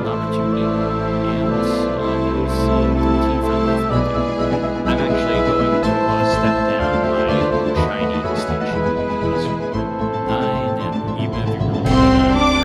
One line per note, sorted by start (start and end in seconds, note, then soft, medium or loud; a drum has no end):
0.04 1.47 A1 medium
0.04 1.47 A2 medium
0.04 1.98 A3 medium
0.04 3.73 A3 medium
0.04 1.98 A3 medium
0.04 1.98 E4 medium
0.04 0.52 E4 medium
0.04 3.73 E4 medium
0.04 0.54 A4 medium
0.04 3.60 C5 medium
0.04 0.55 C5 medium
0.04 1.95 A5 medium
0.04 1.74 E6 medium
0.53 0.89 F4 medium
0.53 0.91 B4 medium
0.53 0.91 D5 loud
0.89 1.50 G4 medium
0.89 1.52 C5 medium
0.89 1.49 E5 medium
1.50 1.99 B1 medium
1.50 1.99 B2 medium
1.50 1.98 F4 medium
1.50 2.01 B4 medium
1.50 1.99 D5 loud
1.98 3.87 C2 medium
1.98 3.87 C3 medium
1.98 2.46 A3 medium
1.98 2.45 A3 medium
1.98 2.34 E4 medium
1.98 2.45 E4 medium
1.98 2.37 A4 medium
1.98 2.34 C5 loud
1.98 2.45 A5 medium
1.98 2.45 E6 medium
2.35 2.40 D4 medium
2.35 2.48 G4 medium
2.35 2.48 B4 medium
2.46 2.93 A3 medium
2.46 2.94 A3 medium
2.46 2.93 E4 medium
2.46 2.82 E4 medium
2.46 2.83 A4 medium
2.46 2.82 C5 loud
2.46 2.94 A5 medium
2.46 2.94 E6 medium
2.82 2.95 D4 medium
2.82 2.89 G4 medium
2.82 2.94 B4 medium
2.94 3.28 A3 medium
2.94 3.42 A3 medium
2.94 3.44 C4 medium
2.94 3.42 E4 medium
2.94 3.45 E4 medium
2.94 3.42 A4 loud
2.94 3.42 A5 medium
2.94 3.43 E6 medium
3.42 3.90 A3 medium
3.42 3.90 E4 medium
3.42 3.67 E4 loud
3.42 3.67 A4 medium
3.42 3.66 C5 loud
3.42 3.90 A5 medium
3.42 3.90 E6 medium
3.66 3.91 G4 medium
3.66 3.78 C5 medium
3.66 3.92 E5 loud
3.90 3.96 B1 loud
3.90 3.96 B2 medium
3.90 5.80 G#3 medium
3.90 3.96 G#3 medium
3.90 4.02 G#3 medium
3.90 6.76 E4 medium
3.90 3.96 E4 medium
3.90 4.84 G#4 loud
3.90 5.85 B4 medium
3.90 4.58 B4 loud
3.90 4.59 D5 loud
3.90 3.96 B5 medium
3.90 3.97 E6 medium
4.15 4.20 B1 medium
4.15 4.20 B2 medium
4.15 4.19 G#3 medium
4.15 4.26 G#3 medium
4.15 4.20 B3 medium
4.15 4.20 E5 medium
4.15 4.21 E6 medium
4.27 4.32 B2 medium
4.27 4.31 G#3 medium
4.27 4.32 D4 medium
4.27 4.32 G#5 medium
4.38 4.43 B1 medium
4.38 4.43 B2 loud
4.38 4.43 G#3 loud
4.38 4.50 G#3 medium
4.38 4.43 E4 loud
4.38 4.44 B5 loud
4.38 4.44 E6 medium
4.50 4.55 B2 medium
4.50 4.55 G#3 medium
4.50 4.55 D4 medium
4.50 4.56 G#5 medium
4.62 4.67 B1 medium
4.62 4.67 B2 medium
4.62 4.67 G#3 medium
4.62 4.74 G#3 medium
4.62 4.67 B3 medium
4.62 4.68 E5 medium
4.62 4.69 E6 medium
4.74 4.79 B2 medium
4.74 4.79 G#3 medium
4.74 4.79 D4 medium
4.74 4.79 G#5 medium
4.86 4.91 B1 medium
4.86 4.91 B2 medium
4.86 4.97 G#3 medium
4.86 4.91 G#3 medium
4.86 4.91 E4 medium
4.86 5.82 G#4 medium
4.86 5.85 B4 loud
4.86 5.84 E5 loud
4.86 4.91 B5 medium
4.86 4.92 E6 medium
4.98 5.03 B2 medium
4.98 5.03 G#3 medium
4.98 5.03 D4 medium
4.98 5.03 G#5 medium
5.09 5.15 B1 medium
5.09 5.15 B2 medium
5.09 5.21 G#3 medium
5.09 5.15 G#3 medium
5.09 5.15 B3 medium
5.09 5.14 E5 medium
5.09 5.15 E6 medium
5.22 5.27 B2 medium
5.22 5.27 G#3 medium
5.22 5.27 D4 medium
5.22 5.27 G#5 medium
5.34 5.39 B1 medium
5.34 5.39 B2 loud
5.34 5.45 G#3 medium
5.34 5.39 G#3 medium
5.34 5.39 E4 medium
5.34 5.39 B5 medium
5.34 5.40 E6 medium
5.46 5.51 B2 medium
5.46 5.51 G#3 medium
5.46 5.51 D4 medium
5.46 5.51 G#5 medium
5.58 5.64 B1 medium
5.58 5.64 B2 medium
5.58 5.64 G#3 medium
5.58 5.70 G#3 medium
5.58 5.64 B3 medium
5.58 5.64 E5 medium
5.58 5.64 E6 medium
5.71 5.76 B2 medium
5.71 5.76 G#3 medium
5.71 5.76 D4 medium
5.71 5.77 G#5 medium
5.82 5.89 A1 loud
5.82 5.88 A2 loud
5.82 8.68 A3 medium
5.82 5.89 A3 medium
5.82 5.95 A3 medium
5.82 5.89 E4 medium
5.82 6.78 C5 loud
5.82 7.78 C5 medium
5.82 6.81 E5 loud
5.82 6.81 A5 loud
5.82 5.89 C6 medium
5.82 5.90 C6 medium
6.07 6.13 A1 medium
6.07 6.12 A2 medium
6.07 6.13 A3 medium
6.07 6.20 A3 medium
6.07 6.13 E5 medium
6.07 6.15 C6 medium
6.19 6.24 A2 medium
6.19 6.25 A3 medium
6.19 6.25 C4 medium
6.19 6.25 A5 medium
6.31 6.37 A1 medium
6.31 6.36 A2 loud
6.31 6.37 A3 medium
6.31 6.43 A3 medium
6.31 6.37 E4 medium
6.31 6.37 C6 medium
6.31 6.39 C6 medium
6.43 6.48 A2 medium
6.43 6.49 A3 medium
6.43 6.49 C4 medium
6.43 6.49 A5 medium
6.56 6.61 A1 medium
6.56 6.61 A2 medium
6.56 6.62 A3 medium
6.56 6.67 A3 medium
6.56 6.61 E5 medium
6.56 6.63 C6 medium
6.68 6.73 A2 medium
6.68 6.73 A3 medium
6.68 6.73 C4 medium
6.68 6.73 A5 medium
6.79 6.85 D2 medium
6.79 6.85 A3 medium
6.79 6.91 A3 medium
6.79 7.76 F4 medium
6.79 6.85 F4 medium
6.79 7.04 A4 medium
6.79 7.06 D5 medium
6.79 7.04 F5 loud
6.79 6.85 C6 medium
6.79 6.87 C6 medium
6.92 6.97 D2 medium
6.92 6.97 A3 medium
6.92 6.97 D4 medium
6.92 6.97 A5 medium
7.03 7.09 D2 medium
7.03 7.14 A3 medium
7.03 7.10 A3 medium
7.03 7.10 C4 medium
7.03 7.28 G4 medium
7.03 7.29 C5 loud
7.03 7.28 E5 loud
7.03 7.09 F5 medium
7.03 7.10 C6 medium
7.16 7.21 D2 medium
7.16 7.21 A3 medium
7.16 7.21 D4 medium
7.16 7.21 A5 medium
7.27 7.32 D2 medium
7.27 7.33 D2 medium
7.27 7.39 A3 medium
7.27 7.34 A3 loud
7.27 7.52 F4 loud
7.27 7.34 F4 loud
7.27 7.53 B4 medium
7.27 7.51 D5 loud
7.27 7.33 C6 medium
7.27 7.35 C6 medium
7.40 7.45 D2 medium
7.40 7.46 A3 medium
7.40 7.46 D4 medium
7.40 7.45 A5 medium
7.51 7.57 D2 medium
7.51 7.63 A3 medium
7.51 7.58 A3 medium
7.51 7.58 C4 medium
7.51 7.76 E4 medium
7.51 7.75 A4 medium
7.51 7.75 C5 loud
7.51 7.58 F5 medium
7.51 7.60 C6 medium
7.64 7.69 D2 medium
7.64 7.70 A3 medium
7.64 7.70 D4 medium
7.64 7.70 A5 medium
7.75 7.81 D#2 medium
7.75 7.87 A3 medium
7.75 7.82 A3 medium
7.75 8.70 F#4 medium
7.75 8.25 F#4 medium
7.75 7.82 F#4 medium
7.75 8.25 B4 medium
7.75 9.76 B4 medium
7.75 8.25 D#5 loud
7.75 7.81 B5 medium
7.75 7.83 B5 medium
8.00 8.05 D#2 medium
8.00 8.06 A3 medium
8.00 8.12 A3 medium
8.00 8.06 B3 medium
8.00 8.06 F#5 medium
8.00 8.06 B5 medium
8.12 8.17 D#2 medium
8.12 8.18 A3 medium
8.12 8.18 D#4 medium
8.12 8.17 A5 medium
8.24 8.29 D#2 medium
8.24 8.36 A3 medium
8.24 8.30 A3 medium
8.24 8.30 F#4 medium
8.24 8.61 G#4 medium
8.24 8.60 C#5 medium
8.24 8.62 E5 loud
8.24 8.29 B5 medium
8.24 8.31 B5 medium
8.36 8.41 D#2 medium
8.36 8.42 A3 medium
8.36 8.42 D#4 medium
8.36 8.41 A5 medium
8.47 8.53 D#2 medium
8.47 8.54 A3 medium
8.47 8.60 A3 medium
8.47 8.54 B3 medium
8.47 8.52 F#5 medium
8.47 8.54 B5 medium
8.59 8.65 D#2 medium
8.59 8.66 A3 medium
8.59 8.66 D#4 medium
8.59 8.73 A4 medium
8.59 8.72 D#5 medium
8.59 8.74 F#5 medium
8.59 8.64 A5 medium
8.72 8.77 E1 medium
8.72 8.77 E2 medium
8.72 9.74 G#3 medium
8.72 8.84 G#3 medium
8.72 8.78 G#3 medium
8.72 11.60 E4 medium
8.72 9.75 E4 medium
8.72 8.78 E4 medium
8.72 9.75 G#4 medium
8.72 9.74 B4 loud
8.72 8.77 B5 medium
8.72 8.79 B5 medium
8.83 8.89 E2 medium
8.83 8.90 G#3 medium
8.83 8.90 B3 medium
8.83 8.88 G#5 medium
8.95 9.02 E1 medium
8.95 9.02 E2 medium
8.95 9.02 G#3 medium
8.95 9.09 G#3 medium
8.95 9.01 E5 medium
8.95 9.03 B5 medium
9.08 9.14 E2 medium
9.08 9.14 G#3 medium
9.08 9.14 B3 medium
9.08 9.13 G#5 medium
9.21 9.27 E1 medium
9.21 9.27 E2 medium
9.21 9.34 G#3 medium
9.21 9.28 G#3 medium
9.21 9.28 E4 medium
9.21 9.26 B5 medium
9.21 9.28 B5 medium
9.34 9.40 E2 medium
9.34 9.40 G#3 medium
9.34 9.40 B3 medium
9.34 9.39 G#5 medium
9.46 9.53 E1 medium
9.46 9.53 E2 soft
9.46 9.60 G#3 medium
9.46 9.53 G#3 medium
9.46 9.52 E5 medium
9.46 9.54 B5 medium
9.59 9.66 E2 medium
9.59 9.67 G#3 medium
9.59 9.67 B3 medium
9.59 9.65 G#5 medium
9.72 9.80 A1 medium
9.72 9.79 A2 medium
9.72 9.81 A2 soft
9.72 9.86 A3 medium
9.72 11.56 A3 medium
9.72 9.80 A3 medium
9.72 11.33 C4 medium
9.72 11.33 E4 medium
9.72 9.80 E4 medium
9.72 11.30 A4 loud
9.72 11.60 C5 medium
9.72 9.78 C6 medium
9.72 9.80 C6 medium
9.82 9.89 A2 soft
9.90 9.97 A2 soft
9.98 10.06 A1 medium
9.98 10.05 A2 soft
9.98 10.06 A2 medium
9.98 10.06 A3 medium
9.98 10.13 A3 medium
9.98 10.05 E5 medium
9.98 10.07 C6 medium
10.06 10.14 A2 soft
10.13 10.19 A2 medium
10.13 10.22 A2 soft
10.13 10.19 A3 medium
10.13 10.19 C4 soft
10.13 10.19 A5 soft
10.23 10.30 A2 soft
10.23 10.76 C4 medium
10.27 10.33 A1 medium
10.27 10.32 A2 medium
10.27 10.32 A3 medium
10.27 10.33 E4 medium
10.27 10.32 C6 medium
10.27 10.34 C6 medium
10.31 10.38 A2 medium
10.39 10.46 A2 medium
10.39 10.45 A2 medium
10.39 10.46 A3 soft
10.39 10.46 C4 medium
10.39 10.46 A5 medium
10.47 10.54 A2 medium
10.53 10.59 A1 medium
10.53 10.58 A2 medium
10.53 10.62 A2 medium
10.53 10.59 A3 soft
10.53 10.59 E5 soft
10.53 10.60 C6 medium
10.63 10.70 A2 medium
10.63 10.72 A2 medium
10.63 10.72 A3 medium
10.63 10.72 A5 soft
10.67 10.72 C4 medium
10.72 10.78 A2 medium
10.79 10.85 A1 medium
10.79 10.86 A2 medium
10.79 10.85 A2 medium
10.79 10.85 A3 medium
10.79 11.18 D4 medium
10.79 10.85 E4 medium
10.79 10.85 C6 medium
10.79 10.87 C6 medium
10.87 10.94 A2 medium
10.93 10.98 A2 medium
10.93 11.02 A2 medium
10.93 10.99 A3 medium
10.93 10.98 C4 soft
10.93 10.98 A5 medium
11.03 11.12 A1 medium
11.03 11.10 A2 medium
11.03 11.11 A2 medium
11.03 11.12 A3 medium
11.03 11.12 E5 medium
11.07 11.13 C6 medium
11.12 11.18 A2 medium
11.19 11.26 A2 medium
11.19 11.25 A2 medium
11.19 11.25 A3 medium
11.19 11.25 C4 medium
11.19 11.84 E4 medium
11.19 11.25 A5 medium
11.27 11.34 A2 medium
11.32 11.38 A1 medium
11.32 11.38 A2 medium
11.32 11.42 A2 medium
11.32 11.38 A3 medium
11.32 11.38 E4 medium
11.32 11.38 C6 medium
11.32 11.39 C6 medium
11.44 11.51 A2 medium
11.44 11.52 A3 medium
11.44 11.52 C4 medium
11.44 11.51 A5 medium
11.52 11.59 A2 medium
11.59 11.65 A1 medium
11.59 11.65 A2 medium
11.59 11.67 A2 loud
11.59 11.65 A3 medium
11.59 11.64 E5 medium
11.59 11.65 C6 medium
11.68 11.75 A2 loud
11.72 11.78 A2 medium
11.72 11.83 A2 medium
11.72 11.78 A3 medium
11.72 11.78 C4 medium
11.72 11.77 A5 medium
11.85 12.31 C2 loud
11.85 12.55 A2 loud
11.85 12.31 C4 loud
11.85 12.37 C5 loud
11.85 12.31 C5 loud
11.85 12.31 E5 loud
11.85 12.31 C6 medium
11.85 12.31 C6 loud
11.85 concert bass drum medium
11.85 crash medium
12.33 12.63 D2 medium
12.33 12.63 D4 medium
12.33 12.63 D4 loud
12.33 12.63 D5 medium
12.33 12.63 D5 loud
12.33 12.63 D6 loud